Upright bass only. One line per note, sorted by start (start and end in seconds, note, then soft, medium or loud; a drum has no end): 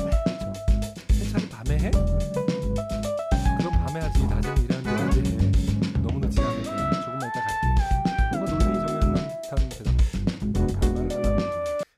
0.12 muted upright bass stroke soft
0.41 0.52 G1 loud
0.68 0.80 G#1 medium
1.10 1.33 G#1 medium
1.66 1.77 B1 medium
1.80 1.91 F#1 loud
1.93 2.17 E1 loud
2.35 muted upright bass stroke soft
2.63 2.74 G#1 medium
2.91 3.02 G#1 medium
3.32 3.56 B1 medium
3.74 3.85 E2 loud
4.02 4.13 F#1 medium
4.15 4.39 E1 loud
4.57 muted upright bass stroke soft
4.85 4.96 G#1 loud
5.13 5.24 B1 medium
5.26 5.38 E2 loud
5.40 5.52 G2 loud
5.68 5.80 G#2 loud
5.96 6.07 E2 medium
6.24 6.36 G#1 medium
6.37 6.61 A1 loud
6.79 6.91 C#2 medium
7.49 muted upright bass stroke soft
7.63 7.74 B1 loud
7.91 8.03 B1 medium
8.05 muted upright bass stroke medium
8.19 8.30 A1 medium
8.47 8.61 F#1 medium
8.61 8.84 E1 loud
9.02 9.14 E1 loud
9.72 muted upright bass stroke soft
9.86 9.97 B1 loud
10.14 10.25 G1 loud
10.42 10.53 G#1 medium
10.55 10.67 E1 loud
10.69 10.83 F#1 medium
10.83 11.06 E1 loud
11.24 11.35 G#1 medium